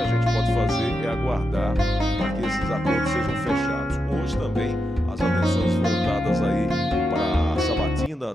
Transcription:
Already playing: nylon-string guitar G#3 C#4 F4, sitar F4
0.04 upright bass A#1, nylon-string guitar A#2
0.26 sitar F4
0.47 nylon-string guitar G#3 C#4 F4
0.68 upright bass F2, nylon-string guitar G3 C#4, sitar G4
0.89 upright bass D#2, nylon-string guitar D#3
1.12 upright bass A#1
1.54 nylon-string guitar G3 C4 D#4
1.75 upright bass G#1, nylon-string guitar G#2, sitar F4
2.00 sitar D#4
2.18 upright bass G#1, nylon-string guitar G3 C4 D#4, sitar C4
2.43 sitar C4
2.61 upright bass D#2, nylon-string guitar D#3
2.84 nylon-string guitar G3 C4 D#4, sitar C#4
3.06 sitar C4
3.24 upright bass G#1
3.28 sitar C4
3.46 upright bass C#2, nylon-string guitar C#3 G#3 B3 F4, sitar C#4
3.90 upright bass C#2
4.11 nylon-string guitar G#3 B3 F4
4.33 upright bass G#1, nylon-string guitar G#2
4.55 nylon-string guitar G#3 B3 F4
4.96 upright bass D#2
5.18 upright bass F#2, nylon-string guitar F#2 F3 A#3 C4, sitar C#4
5.42 sitar D#4
5.60 upright bass F#2, nylon-string guitar F3 A#3 C4
5.84 sitar F4
6.04 upright bass C#2, nylon-string guitar C#3
6.26 nylon-string guitar F3 A#3 C4
6.68 upright bass F#2, sitar F4
6.91 upright bass D#2, nylon-string guitar D#3 A#3 C#4 F#4
7.16 sitar D#4
7.34 upright bass D#2
7.55 nylon-string guitar C4 E4 F#4, sitar F#4
7.76 upright bass D2, nylon-string guitar D3
7.98 nylon-string guitar C4 E4 F#4

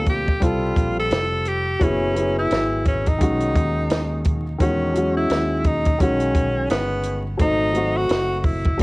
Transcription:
Already playing: fretless electric bass D2, grand piano G3 A#3 C4 F4
0.06 tenor saxophone G4, kick, closed hi-hat
0.28 muted fretless electric bass stroke, kick
0.40 fretless electric bass C2, grand piano G3 C4 F4 A4, tenor saxophone F4, kick, closed hi-hat
0.76 fretless electric bass A#1, kick, closed hi-hat
0.99 tenor saxophone A4
1.11 fretless electric bass F1, snare, closed hi-hat
1.45 tenor saxophone G4, closed hi-hat
1.80 fretless electric bass F#1, grand piano F#3 B3 E4 G#4, tenor saxophone C#4, kick, closed hi-hat
2.15 grand piano F#3 B3 E4 G#4, closed hi-hat
2.39 tenor saxophone E4
2.51 fretless electric bass G#1, snare, closed hi-hat
2.85 tenor saxophone C#4, kick, closed hi-hat
3.06 tenor saxophone D#4, kick, closed hi-hat
3.18 fretless electric bass B1, grand piano D#3 G#3 C#4, kick, closed hi-hat
3.22 grand piano F#4
3.40 closed hi-hat
3.55 fretless electric bass D#2, kick, closed hi-hat
3.90 fretless electric bass D#2, snare, closed hi-hat
4.24 kick, closed hi-hat
4.58 fretless electric bass E2, grand piano D#3 G#3 C#4, tenor saxophone C#4, kick, closed hi-hat
4.62 grand piano F#4
4.94 grand piano F#3 G#3 C#4 F#4, closed hi-hat
5.17 tenor saxophone E4
5.30 fretless electric bass D#2, snare, closed hi-hat
5.64 tenor saxophone D#4, kick, closed hi-hat
5.85 kick, closed hi-hat
5.99 fretless electric bass B1, grand piano D#3 G#3 C#4 F#4, tenor saxophone C#4, kick, closed hi-hat
6.20 closed hi-hat
6.35 kick, closed hi-hat
6.70 fretless electric bass G1, tenor saxophone B3, snare, closed hi-hat
7.03 closed hi-hat
7.37 fretless electric bass G#1, grand piano F#3 A3 C4 D#4, tenor saxophone D#4, kick, closed hi-hat
7.73 grand piano F#3 A3 C4 F#4, closed hi-hat
7.97 tenor saxophone F#4
8.09 fretless electric bass F#1, snare, closed hi-hat
8.39 tenor saxophone F#4
8.43 tenor saxophone E4, kick, open hi-hat
8.64 kick, closed hi-hat
8.78 grand piano F#3 A3

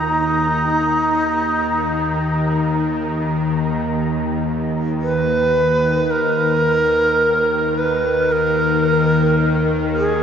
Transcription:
Already playing: synth drone D#2 D#3, shakuhachi D#4, synth texture A#5
3.89 synth drone D#2 D#3
5.02 shakuhachi B4
6.11 shakuhachi A#4
7.78 shakuhachi B4
8.32 shakuhachi A#4
9.97 shakuhachi G#4

